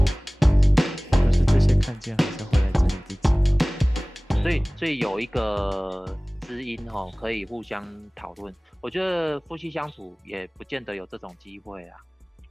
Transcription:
0.07 closed hi-hat
0.27 closed hi-hat
0.42 picked electric bass G1, kick, closed hi-hat
0.63 closed hi-hat
0.77 snare, closed hi-hat
0.98 closed hi-hat
1.12 picked electric bass F1, closed hi-hat
1.33 closed hi-hat
1.47 picked electric bass G1, closed hi-hat
1.69 closed hi-hat
1.83 closed hi-hat
2.04 closed hi-hat
2.19 snare, closed hi-hat
2.39 closed hi-hat
2.53 kick, closed hi-hat
2.75 picked electric bass F1, kick, closed hi-hat
2.89 closed hi-hat
3.10 closed hi-hat
3.25 picked electric bass G1, kick, closed hi-hat
3.45 closed hi-hat
3.60 snare, closed hi-hat
3.80 kick, closed hi-hat
3.96 closed hi-hat
4.16 closed hi-hat
4.30 picked electric bass G#1, kick, closed hi-hat
4.51 closed hi-hat
4.65 closed hi-hat
4.86 closed hi-hat
5.01 snare, closed hi-hat
5.21 closed hi-hat
5.36 kick, closed hi-hat
5.57 picked electric bass G#1, kick, closed hi-hat
5.72 closed hi-hat
5.92 closed hi-hat
6.07 picked electric bass G#1, kick, closed hi-hat
6.27 closed hi-hat
6.42 snare, closed hi-hat
6.63 closed hi-hat
6.77 picked electric bass F#1, closed hi-hat
6.98 closed hi-hat
7.13 picked electric bass G#1, closed hi-hat
7.33 closed hi-hat
7.47 closed hi-hat
7.68 closed hi-hat
7.83 snare, closed hi-hat
8.03 closed hi-hat
8.18 kick, snare, closed hi-hat
8.39 picked electric bass G1, kick, closed hi-hat
8.54 closed hi-hat
8.74 closed hi-hat
8.89 picked electric bass G#1, kick, closed hi-hat
9.10 closed hi-hat

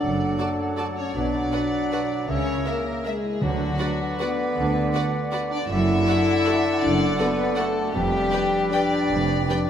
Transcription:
Already playing: bassoon F#3, harp A3 D4 F#4 A4 D5 F#5, french horn section D4, clarinet A4, violin section D5, cor anglais D5, flute F#5
0.01 double bass section F#1, cello section F#2, harp F#2
0.10 harp F#3
0.20 harp A3
0.29 harp D4
0.38 viola section F#4 A4, harp F#4, violin section D5 A5
0.49 harp A4
0.59 harp D5
0.69 harp F#5
0.78 viola section F#4 A4, violin section D5 A5, harp D5
0.89 harp A4
0.97 french horn section C#4, harp F#4, violin section C#5
1.06 harp D4
1.14 double bass section B1, cello section B2, harp B2, bassoon F#3, french horn section D4, clarinet B4, violin section D5, cor anglais D5, flute F#5
1.25 harp F#3
1.34 harp B3
1.53 viola section F#4 B4, harp F#4, violin section D5 F#5
1.64 harp B4
1.74 harp D5
1.83 harp F#5
1.92 viola section F#4 B4, violin section D5 F#5
2.03 harp B4
2.12 harp F#4
2.20 harp D4
2.28 double bass section C#2, bassoon C#3, cello section C#3, harp C#3, french horn section C#4, clarinet A#4, violin section C#5, flute E5, cor anglais E5
2.38 harp C#4
2.47 harp A#3
2.57 harp E4
2.65 french horn section A#3, violin section A#4 E5, viola section A#4, harp A#4
2.76 harp E4
2.86 harp E5
2.96 harp A#5
3.04 french horn section G#3, violin section G#4 E5, viola section A#4, harp E5
3.15 harp A#4
3.25 harp E4
3.33 harp A#3
3.40 double bass section D2, timpani D3, cello section D3, bassoon D3, harp D3, french horn section F#3, violin section F#4, clarinet B4, cor anglais D5, flute F#5
3.51 harp B3
3.61 harp D4
3.70 harp F#4
3.79 viola section F#4 B4, harp B4, violin section D5 F#5
3.90 harp D5
4.00 harp F#5
4.11 harp B5
4.19 french horn section B3, viola section F#4 B4, violin section B4 D5 F#5, harp F#5
4.30 harp D5
4.39 harp B4
4.48 harp F#4
4.57 double bass section D2, cello section D3, harp D3
4.76 harp D4
4.85 harp F#4
4.93 viola section F#4 B4, harp B4, violin section D5 F#5
5.04 harp D5
5.14 harp F#5
5.24 harp B5
5.32 viola section F#4 B4, violin section D5 F#5, harp F#5
5.43 harp D5
5.51 french horn section D4, harp B4, violin section D5
5.61 harp F#4
5.68 double bass section F#1, harp F#2, cello section F#2, bassoon D3, french horn section E4, clarinet A4, cor anglais D5, violin section E5, flute F#5
5.78 harp F#3
5.88 harp D4
5.97 harp F#4
6.07 viola section F#4 A4, harp A4, violin section D5 F#5
6.17 harp D5
6.27 harp F#5
6.37 harp A5
6.45 viola section F#4 A4, violin section D5 F#5, harp F#5
6.57 harp D5
6.66 harp A4
6.75 harp F#4
6.82 double bass section F#1, cello section F#2, harp F#2, french horn section D4, violin section D5
6.92 harp F#3
7.02 harp D4
7.10 harp F#4
7.19 french horn section B3, viola section F#4 A4, harp A4, violin section B4 D5 F#5
7.30 harp D5
7.38 harp F#5
7.48 harp A5
7.57 french horn section A3, viola section F#4 A4, violin section A4 D5 F#5, harp F#5
7.67 harp D5
7.76 harp A4
7.85 harp F#4
7.93 double bass section F1, cello section F2, harp F2, french horn section G3, bassoon G3, violin section G4, clarinet B4, cor anglais D5, flute G5
8.04 harp F3
8.13 harp D4
8.32 viola section G4 B4, harp B4, violin section D5 G5
8.42 harp D5
8.52 harp G5
8.63 harp B5
8.71 french horn section D4, viola section G4 B4, violin section D5 G5, harp G5
8.83 harp D5
8.92 harp B4
9.02 harp G4
9.10 double bass section F1, harp F2, cello section F2
9.20 harp F3
9.30 harp D4
9.39 harp G4
9.49 viola section G4 B4, harp B4, violin section D5 G5
9.60 harp D5

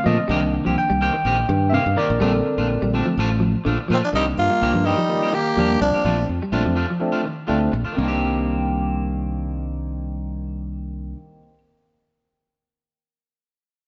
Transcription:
Already playing: tine electric piano D3 A3 C4
0.04 fingered electric bass A#2, clean electric guitar F3 A3 D4 F4, tine electric piano D#5
0.20 muted clean electric guitar stroke
0.28 fingered electric bass C2, tine electric piano D#3 A#3 D4, clean electric guitar D#3 G3 A#3 C4 G4
0.43 muted clean electric guitar stroke
0.53 muted clean electric guitar stroke
0.65 fingered electric bass C2, clean electric guitar F3 A#3 C4 G4
0.78 tine electric piano G5
0.90 fingered electric bass C2, clean electric guitar G3
1.01 clean electric guitar D#3 A#3 C4 G4, tine electric piano G5
1.14 clean electric guitar D#3, muted clean electric guitar stroke
1.25 fingered electric bass A#1, clean electric guitar D#3 C4 G4, muted clean electric guitar stroke
1.40 muted clean electric guitar stroke
1.49 fingered electric bass G2, clean electric guitar D#3, muted clean electric guitar stroke
1.70 clean electric guitar C3 D#3, tine electric piano E5
1.74 clean electric guitar A#3 C4 G4, tine electric piano F5
1.86 fingered electric bass G2, muted clean electric guitar stroke
1.96 clean electric guitar D#3 A#3 C4 G4, tine electric piano A#4 D5
2.10 fingered electric bass A#1, muted clean electric guitar stroke
2.20 fingered electric bass A#1, tine electric piano D3 C4 A4, clean electric guitar G3 A3 D4 F4, muted clean electric guitar stroke
2.34 muted clean electric guitar stroke
2.46 muted clean electric guitar stroke
2.58 fingered electric bass A#1, clean electric guitar A3 D4 F4
2.70 muted clean electric guitar stroke
2.82 fingered electric bass A#1, clean electric guitar G3
2.93 tine electric piano D3 A3 C4, clean electric guitar F3 A3 D4
3.06 clean electric guitar F3, muted clean electric guitar stroke
3.18 fingered electric bass A1, clean electric guitar F3 A3 D4 F4
3.32 muted clean electric guitar stroke
3.40 clean electric guitar F3, muted clean electric guitar stroke
3.65 fingered electric bass A#1, clean electric guitar D3 F3 A3 D4 F4
3.80 muted clean electric guitar stroke
3.88 fingered electric bass A#2, trombone D#3, clean electric guitar F3 A3 D4 F4
3.93 tenor saxophone C4
4.04 trombone F3, tenor saxophone D4, muted clean electric guitar stroke
4.13 fingered electric bass C2, clean electric guitar D#3 A#3 C4 G4, tine electric piano D#3 G3 A#3 D4, trombone G3, tenor saxophone D#4
4.28 muted clean electric guitar stroke
4.38 fingered electric bass G2, trombone A#3, tenor saxophone F4
4.50 clean electric guitar G3, muted clean electric guitar stroke
4.60 fingered electric bass C2, tine electric piano D#3 G3 A#3 D4, clean electric guitar D#3 A#3 C4 G4
4.74 fingered electric bass G2, clean electric guitar F3, muted clean electric guitar stroke
4.85 clean electric guitar D#3 A#3 C4 G4, trombone G3, tenor saxophone D#4
4.98 clean electric guitar F3, muted clean electric guitar stroke
5.09 tine electric piano D#3 G3 A#3 F4, muted clean electric guitar stroke
5.23 clean electric guitar D#3 A#3 C4 G4
5.33 clean electric guitar D#3, trombone A#3, tenor saxophone G4, muted clean electric guitar stroke
5.56 fingered electric bass D#2, tine electric piano D#3 G3 A#3 D4, clean electric guitar D#3 F3 A#3 C4 G4
5.71 muted clean electric guitar stroke
5.81 fingered electric bass C2, trombone F3, clean electric guitar G3, tenor saxophone D4, muted clean electric guitar stroke
5.94 clean electric guitar A#3 C4 G4, muted fingered electric bass stroke
6.04 fingered electric bass A#1, tine electric piano F3 A3 C4 D4, clean electric guitar F3 A3 D4 F4
6.19 muted clean electric guitar stroke
6.29 fingered electric bass F2
6.42 clean electric guitar G3, muted clean electric guitar stroke
6.52 fingered electric bass A#1, tine electric piano F3 A3 C4 D4, clean electric guitar F3 A3 D4 F4
6.65 fingered electric bass F2, clean electric guitar F3, muted clean electric guitar stroke
6.75 clean electric guitar F3 A3 D4 F4
6.89 clean electric guitar F3, muted clean electric guitar stroke
7.00 tine electric piano F3 A3 C4 D4, muted clean electric guitar stroke
7.12 clean electric guitar F3 A3 D4 F4
7.23 clean electric guitar D#3, muted clean electric guitar stroke
7.47 fingered electric bass D2, clean electric guitar F3 A3 D4 F4, tine electric piano F3 A3 C4 D4, muted clean electric guitar stroke
7.61 muted clean electric guitar stroke
7.72 fingered electric bass A#1, muted clean electric guitar stroke
7.85 clean electric guitar A3 D4 F4, muted fingered electric bass stroke
7.92 clean electric guitar D#3, tine electric piano D#3
7.97 fingered electric bass C2, clean electric guitar C3 A#3, tine electric piano G3 A#3
8.02 clean electric guitar C4, tine electric piano D4
8.08 clean electric guitar G4

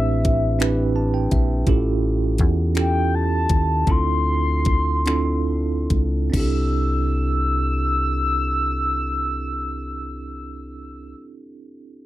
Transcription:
Already playing: fingered electric bass A1, tine electric piano C4 D4 E4 G4 B4, soft synth lead E5
0.25 kick, closed hi-hat
0.59 tine electric piano C4 D4 E4 G4 B4, finger snap, closed hi-hat
0.96 tine electric piano A5
1.14 tine electric piano G5
1.31 fingered electric bass A#1, tine electric piano E5, kick, closed hi-hat
1.67 fingered electric bass A1, tine electric piano C#4 E4 F4 G4 A4, kick, closed hi-hat
2.38 fingered electric bass E2, kick, closed hi-hat
2.75 tine electric piano C#4 E4 F4 G4 A4, finger snap, closed hi-hat
2.79 soft synth lead G5
3.15 soft synth lead A5
3.49 fingered electric bass D#2, kick, closed hi-hat
3.87 fingered electric bass D2, tine electric piano C4 D4 E4 F4 A4, kick, closed hi-hat
3.91 soft synth lead C6
4.65 kick, closed hi-hat
5.06 tine electric piano C4 D4 E4 F4 A4, finger snap, closed hi-hat
5.90 fingered electric bass C#2, kick, closed hi-hat
6.30 tine electric piano C4 D4, kick, crash
6.35 fingered electric bass C2, tine electric piano E4 G4, soft synth lead E6
6.40 tine electric piano A4

